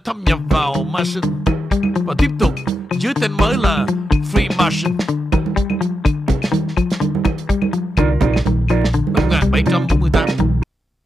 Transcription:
0.26 D3, kick, closed hi-hat, claves
0.51 C3, kick, closed hi-hat, high conga
0.63 claves
0.74 D#3, closed hi-hat, high conga
0.98 F3, closed hi-hat, claves
1.23 D3, closed hi-hat, high conga
1.46 D#3, kick, closed hi-hat, high conga, claves
1.71 G3, kick, closed hi-hat
1.83 high conga, claves
1.95 F3, closed hi-hat
2.19 D3, kick, closed hi-hat, claves
2.42 C3, kick, closed hi-hat, high conga
2.57 closed hi-hat, claves
2.67 muted clean electric guitar stroke, closed hi-hat, high conga
2.91 F3, closed hi-hat, claves
3.05 closed hi-hat
3.16 D3, closed hi-hat
3.39 D#3, kick, closed hi-hat, high conga, claves
3.52 closed hi-hat, high conga
3.64 G3, kick, closed hi-hat
3.77 high conga, claves
3.88 F3, closed hi-hat
4.11 D3, kick, closed hi-hat, claves
4.36 C3, kick, closed hi-hat, high conga
4.50 snare, claves
4.60 D#3, closed hi-hat, high conga
4.85 F3, closed hi-hat, claves
4.99 snare
5.08 D3, closed hi-hat
5.32 D#3, kick, closed hi-hat, high conga, claves
5.46 high conga
5.56 G3, kick, closed hi-hat
5.70 high conga, claves
5.81 F3, closed hi-hat
6.05 D3, kick, closed hi-hat, claves
6.28 C3, kick, closed hi-hat, high conga
6.42 snare, closed hi-hat, claves
6.52 D#3, closed hi-hat, high conga
6.68 snare
6.77 F3, kick, closed hi-hat, claves
6.90 snare, closed hi-hat
7.00 D3, closed hi-hat, high conga
7.15 high conga
7.25 D#3, kick, closed hi-hat, high conga, claves
7.38 closed hi-hat
7.49 G3, kick, closed hi-hat
7.62 high conga, claves
7.73 F3, closed hi-hat
7.97 C2 D3 D#4 F4 A#4 D5, kick, closed hi-hat, claves
8.11 A#4
8.21 A#1 C3 D#4 F4 A#4 D5, kick, closed hi-hat, high conga
8.34 snare, claves
8.46 A#1 D#3, closed hi-hat, high conga
8.68 F3 D#4 F4 A#4 D5, closed hi-hat, claves
8.84 snare
8.93 D3, closed hi-hat
9.07 high conga
9.16 C2 D#3 D#4 F4 D5, kick, snare, closed hi-hat, high conga, claves
9.31 snare, high conga
9.41 C2 G3, kick, closed hi-hat
9.54 high conga, claves
9.66 C3 F3 D#4 F4 D5, closed hi-hat
9.89 C2 D3, kick, closed hi-hat, claves
10.13 C3 D#4 F4 A#4 D5, kick, closed hi-hat, high conga
10.27 snare, closed hi-hat, claves
10.38 A#1 D#3, closed hi-hat, high conga

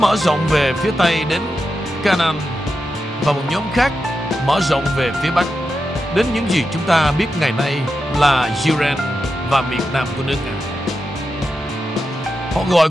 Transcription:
Already playing: C2 C3 E3 G3 C4 E4 D5
0.21 G2 C3 E3 G3 C4 E4 C5, closed hi-hat
0.48 F1 F2 C3 F3 A3 C4 F4 C5, kick, closed hi-hat
0.75 C2 F2 C3 F3 A3 C4 F4 C5, closed hi-hat
1.03 D2 F2 C3 F3 A3 C4 F4 A4, snare, closed hi-hat
1.30 F1 F2 C3 F3 A3 C4 F4 A#4, closed hi-hat
1.56 G1 G2 D3 G3 A#3 D4 G4, kick, closed hi-hat
1.85 F1 G2 D3 G3 A#3 D4 G4, closed hi-hat
2.13 G1 G2 D3 G3 A#3 D4 G4, snare, closed hi-hat
2.38 G1 G2 D3 G3 A#3 D4 G4, closed hi-hat
2.67 D2 D3 A3 D4 F4, kick, closed hi-hat
2.94 A2 D3 A3 D4 F4, closed hi-hat
3.21 C3 D3 A3 D4 F4, snare, closed hi-hat
3.49 A#1 D3 A3 D4 F4 A#5, closed hi-hat
3.75 C2 C3 E3 G3 C4 E4, kick, closed hi-hat
4.04 A#1 C3 E3 G3 C4 E4 A5, closed hi-hat
4.31 C2 C3 E3 G3 C4 E4 G5, snare, closed hi-hat
4.59 C2 C3 E3 G3 C4 E4 F5, closed hi-hat
4.85 F1 F2 C3 F3 A3 C4 F4 F5, kick, closed hi-hat
5.13 C2 F2 C3 F3 A3 C4 F4 F5, closed hi-hat
5.40 D2 F2 C3 F3 A3 C4 F4 C5, snare, closed hi-hat
5.68 F1 F2 C3 F3 A3 C4 F4 D5, closed hi-hat
5.95 G1 G2 D3 G3 A#3 D4 G4, kick, closed hi-hat
6.23 F1 G2 D3 G3 A#3 D4 G4, kick, closed hi-hat
6.43 C5
6.50 G1 G2 D3 G3 A#3 D4 G4, snare, closed hi-hat
6.78 G1 G2 D3 G3 A#3 D4 G4, closed hi-hat
7.04 D2 D3 A3 D4 F4, kick, closed hi-hat
7.32 A2 D3 A3 D4 F4, closed hi-hat
7.59 C3 D3 A3 D4 F4, snare, closed hi-hat
7.87 D2 D3 A3 D4 F4 C5, closed hi-hat
8.01 D5
8.14 C2 C3 E3 G3 C4 E4 A5, kick, closed hi-hat
8.41 A#1 C3 E3 G3 C4 E4 G5, closed hi-hat
8.68 C2 C3 E3 G3 C4 E4, snare, closed hi-hat
8.95 G2 C3 E3 G3 C4 E4 F5, closed hi-hat
9.24 F1 F2 C3 F3 A3 C4 F4, kick, closed hi-hat
9.51 C2 F2 C3 F3 A3 C4 F4, closed hi-hat
9.78 D2 F2 C3 F3 A3 C4 F4, snare, closed hi-hat
10.05 F#1 F2 C3 F3 A3 C4 F4, closed hi-hat
10.32 G1 G2 D3 G3 A#3 D4 G4, kick, closed hi-hat
10.59 F1 G2 D3 G3 A#3 D4 G4, closed hi-hat
10.87 G1 G2 D3 G3 A#3 D4 G4, snare, closed hi-hat
11.14 C#2 G2 D3 G3 A#3 D4 G4, closed hi-hat
11.42 D2 D3 A3 D4 F4, kick, closed hi-hat
11.69 A2 D3 A3 D4 F4, closed hi-hat
11.96 C3 D3 A3 D4 F4, snare, closed hi-hat
12.11 snare
12.24 A#1 D3 A3 D4 F4 G5, closed hi-hat
12.50 C2 C3 E3 G3 C4 E4, kick, closed hi-hat
12.71 D5

